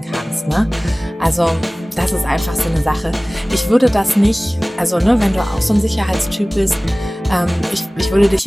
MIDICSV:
0, 0, Header, 1, 5, 480
1, 0, Start_track
1, 0, Tempo, 750000
1, 564, Time_signature, 4, 2, 24, 8
1, 5370, End_track
2, 0, Start_track
2, 0, Title_t, "Synth bell"
2, 0, Program_c, 0, 98
2, 0, Control_c, 0, 64, 127
2, 0, Note_on_c, 0, 69, 73
2, 0, Note_on_c, 0, 71, 76
2, 79, Note_on_c, 0, 74, 67
2, 310, Note_off_c, 0, 74, 0
2, 560, Note_off_c, 0, 69, 0
2, 560, Note_on_c, 0, 69, 77
2, 573, Control_c, 0, 64, 0
2, 579, Note_off_c, 0, 71, 0
2, 701, Control_c, 0, 64, 127
2, 1259, Note_off_c, 0, 69, 0
2, 1283, Note_on_c, 0, 69, 103
2, 1512, Note_off_c, 0, 69, 0
2, 1761, Note_on_c, 0, 69, 70
2, 1991, Note_off_c, 0, 69, 0
2, 2243, Note_on_c, 0, 72, 76
2, 2941, Note_off_c, 0, 72, 0
2, 2964, Note_on_c, 0, 69, 74
2, 3422, Note_off_c, 0, 69, 0
2, 3440, Note_on_c, 0, 71, 79
2, 3671, Note_off_c, 0, 71, 0
2, 3924, Note_on_c, 0, 74, 70
2, 4153, Note_off_c, 0, 74, 0
2, 4402, Note_on_c, 0, 69, 76
2, 4411, Control_c, 0, 64, 0
2, 4528, Control_c, 0, 64, 127
2, 5101, Note_off_c, 0, 69, 0
2, 5123, Note_on_c, 0, 69, 99
2, 5352, Note_off_c, 0, 69, 0
2, 5370, End_track
3, 0, Start_track
3, 0, Title_t, "Clean electric guitar"
3, 0, Program_c, 1, 27
3, 0, Note_on_c, 1, 52, 93
3, 0, Note_on_c, 1, 57, 83
3, 0, Note_on_c, 1, 60, 89
3, 0, Note_on_c, 1, 67, 101
3, 526, Note_off_c, 1, 52, 0
3, 535, Note_off_c, 1, 57, 0
3, 540, Note_on_c, 1, 53, 80
3, 544, Note_off_c, 1, 60, 0
3, 553, Note_off_c, 1, 67, 0
3, 555, Note_on_c, 1, 57, 75
3, 575, Note_on_c, 1, 62, 76
3, 592, Note_on_c, 1, 69, 85
3, 1245, Note_off_c, 1, 53, 0
3, 1253, Note_off_c, 1, 57, 0
3, 1258, Note_on_c, 1, 53, 75
3, 1263, Note_off_c, 1, 62, 0
3, 1271, Note_off_c, 1, 69, 0
3, 1277, Note_on_c, 1, 57, 67
3, 1294, Note_on_c, 1, 62, 68
3, 1311, Note_on_c, 1, 67, 83
3, 2444, Note_off_c, 1, 53, 0
3, 2453, Note_off_c, 1, 57, 0
3, 2462, Note_off_c, 1, 62, 0
3, 2462, Note_on_c, 1, 53, 71
3, 2470, Note_off_c, 1, 67, 0
3, 2480, Note_on_c, 1, 57, 70
3, 2497, Note_on_c, 1, 62, 66
3, 2513, Note_on_c, 1, 69, 75
3, 3166, Note_off_c, 1, 53, 0
3, 3175, Note_off_c, 1, 57, 0
3, 3179, Note_on_c, 1, 53, 88
3, 3184, Note_off_c, 1, 62, 0
3, 3192, Note_off_c, 1, 69, 0
3, 3198, Note_on_c, 1, 57, 84
3, 3216, Note_on_c, 1, 62, 86
3, 3233, Note_on_c, 1, 69, 105
3, 4365, Note_off_c, 1, 53, 0
3, 4374, Note_off_c, 1, 57, 0
3, 4377, Note_on_c, 1, 52, 77
3, 4383, Note_off_c, 1, 62, 0
3, 4391, Note_off_c, 1, 69, 0
3, 4393, Note_on_c, 1, 57, 73
3, 4409, Note_on_c, 1, 60, 71
3, 4428, Note_on_c, 1, 67, 91
3, 5084, Note_off_c, 1, 52, 0
3, 5092, Note_off_c, 1, 57, 0
3, 5097, Note_on_c, 1, 52, 77
3, 5100, Note_off_c, 1, 60, 0
3, 5109, Note_off_c, 1, 67, 0
3, 5116, Note_on_c, 1, 57, 70
3, 5131, Note_on_c, 1, 60, 69
3, 5151, Note_on_c, 1, 64, 83
3, 5370, Note_off_c, 1, 52, 0
3, 5370, Note_off_c, 1, 57, 0
3, 5370, Note_off_c, 1, 60, 0
3, 5370, Note_off_c, 1, 64, 0
3, 5370, End_track
4, 0, Start_track
4, 0, Title_t, "Sub bass"
4, 0, Program_c, 2, 38
4, 327, Note_on_c, 2, 33, 93
4, 539, Note_off_c, 2, 33, 0
4, 563, Note_on_c, 2, 33, 88
4, 676, Note_off_c, 2, 33, 0
4, 934, Note_on_c, 2, 40, 87
4, 1031, Note_off_c, 2, 40, 0
4, 1284, Note_on_c, 2, 33, 105
4, 1627, Note_off_c, 2, 33, 0
4, 1654, Note_on_c, 2, 33, 98
4, 2108, Note_off_c, 2, 33, 0
4, 2136, Note_on_c, 2, 28, 96
4, 2232, Note_off_c, 2, 28, 0
4, 2248, Note_on_c, 2, 33, 89
4, 2359, Note_off_c, 2, 33, 0
4, 2851, Note_on_c, 2, 40, 93
4, 2950, Note_off_c, 2, 40, 0
4, 3204, Note_on_c, 2, 33, 96
4, 3548, Note_off_c, 2, 33, 0
4, 3573, Note_on_c, 2, 45, 84
4, 3671, Note_off_c, 2, 45, 0
4, 3679, Note_on_c, 2, 38, 97
4, 3926, Note_on_c, 2, 31, 90
4, 3936, Note_off_c, 2, 38, 0
4, 4038, Note_off_c, 2, 31, 0
4, 4166, Note_on_c, 2, 33, 80
4, 4296, Note_on_c, 2, 31, 86
4, 4306, Note_off_c, 2, 33, 0
4, 4392, Note_off_c, 2, 31, 0
4, 4403, Note_on_c, 2, 33, 93
4, 4516, Note_off_c, 2, 33, 0
4, 4772, Note_on_c, 2, 40, 91
4, 4870, Note_off_c, 2, 40, 0
4, 5121, Note_on_c, 2, 33, 96
4, 5370, Note_off_c, 2, 33, 0
4, 5370, End_track
5, 0, Start_track
5, 0, Title_t, "Drums"
5, 85, Note_on_c, 9, 42, 76
5, 89, Note_on_c, 9, 38, 99
5, 149, Note_off_c, 9, 42, 0
5, 153, Note_off_c, 9, 38, 0
5, 327, Note_on_c, 9, 42, 68
5, 391, Note_off_c, 9, 42, 0
5, 459, Note_on_c, 9, 38, 57
5, 523, Note_off_c, 9, 38, 0
5, 561, Note_on_c, 9, 42, 78
5, 562, Note_on_c, 9, 36, 110
5, 625, Note_off_c, 9, 42, 0
5, 626, Note_off_c, 9, 36, 0
5, 801, Note_on_c, 9, 42, 61
5, 804, Note_on_c, 9, 36, 100
5, 865, Note_off_c, 9, 42, 0
5, 868, Note_off_c, 9, 36, 0
5, 934, Note_on_c, 9, 38, 48
5, 998, Note_off_c, 9, 38, 0
5, 1044, Note_on_c, 9, 38, 102
5, 1044, Note_on_c, 9, 42, 92
5, 1108, Note_off_c, 9, 38, 0
5, 1108, Note_off_c, 9, 42, 0
5, 1282, Note_on_c, 9, 36, 87
5, 1285, Note_on_c, 9, 42, 67
5, 1346, Note_off_c, 9, 36, 0
5, 1349, Note_off_c, 9, 42, 0
5, 1522, Note_on_c, 9, 42, 85
5, 1586, Note_off_c, 9, 42, 0
5, 1654, Note_on_c, 9, 38, 61
5, 1718, Note_off_c, 9, 38, 0
5, 1766, Note_on_c, 9, 42, 59
5, 1767, Note_on_c, 9, 36, 98
5, 1830, Note_off_c, 9, 42, 0
5, 1831, Note_off_c, 9, 36, 0
5, 2004, Note_on_c, 9, 42, 77
5, 2007, Note_on_c, 9, 38, 102
5, 2068, Note_off_c, 9, 42, 0
5, 2071, Note_off_c, 9, 38, 0
5, 2141, Note_on_c, 9, 38, 44
5, 2205, Note_off_c, 9, 38, 0
5, 2238, Note_on_c, 9, 42, 68
5, 2245, Note_on_c, 9, 38, 45
5, 2302, Note_off_c, 9, 42, 0
5, 2309, Note_off_c, 9, 38, 0
5, 2476, Note_on_c, 9, 42, 75
5, 2482, Note_on_c, 9, 36, 103
5, 2540, Note_off_c, 9, 42, 0
5, 2546, Note_off_c, 9, 36, 0
5, 2617, Note_on_c, 9, 38, 43
5, 2681, Note_off_c, 9, 38, 0
5, 2717, Note_on_c, 9, 36, 84
5, 2717, Note_on_c, 9, 42, 64
5, 2781, Note_off_c, 9, 36, 0
5, 2781, Note_off_c, 9, 42, 0
5, 2958, Note_on_c, 9, 38, 111
5, 2960, Note_on_c, 9, 42, 82
5, 3022, Note_off_c, 9, 38, 0
5, 3024, Note_off_c, 9, 42, 0
5, 3200, Note_on_c, 9, 42, 64
5, 3201, Note_on_c, 9, 36, 95
5, 3264, Note_off_c, 9, 42, 0
5, 3265, Note_off_c, 9, 36, 0
5, 3328, Note_on_c, 9, 38, 52
5, 3392, Note_off_c, 9, 38, 0
5, 3441, Note_on_c, 9, 46, 81
5, 3505, Note_off_c, 9, 46, 0
5, 3570, Note_on_c, 9, 36, 93
5, 3634, Note_off_c, 9, 36, 0
5, 3683, Note_on_c, 9, 42, 68
5, 3747, Note_off_c, 9, 42, 0
5, 3924, Note_on_c, 9, 42, 83
5, 3929, Note_on_c, 9, 38, 103
5, 3988, Note_off_c, 9, 42, 0
5, 3993, Note_off_c, 9, 38, 0
5, 4167, Note_on_c, 9, 42, 68
5, 4231, Note_off_c, 9, 42, 0
5, 4292, Note_on_c, 9, 38, 50
5, 4356, Note_off_c, 9, 38, 0
5, 4401, Note_on_c, 9, 42, 97
5, 4402, Note_on_c, 9, 36, 110
5, 4465, Note_off_c, 9, 42, 0
5, 4466, Note_off_c, 9, 36, 0
5, 4638, Note_on_c, 9, 42, 64
5, 4643, Note_on_c, 9, 36, 93
5, 4702, Note_off_c, 9, 42, 0
5, 4707, Note_off_c, 9, 36, 0
5, 4781, Note_on_c, 9, 38, 44
5, 4845, Note_off_c, 9, 38, 0
5, 4882, Note_on_c, 9, 42, 83
5, 4886, Note_on_c, 9, 38, 114
5, 4946, Note_off_c, 9, 42, 0
5, 4950, Note_off_c, 9, 38, 0
5, 5118, Note_on_c, 9, 42, 69
5, 5121, Note_on_c, 9, 36, 92
5, 5182, Note_off_c, 9, 42, 0
5, 5185, Note_off_c, 9, 36, 0
5, 5261, Note_on_c, 9, 38, 43
5, 5325, Note_off_c, 9, 38, 0
5, 5370, End_track
0, 0, End_of_file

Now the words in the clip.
kannst, ne? Also, das ist einfach so eine Sache. Ich würde das nicht, also, ne, wenn du auch so ein Sicherheitstyp bist, ähm, ich, ich würde dich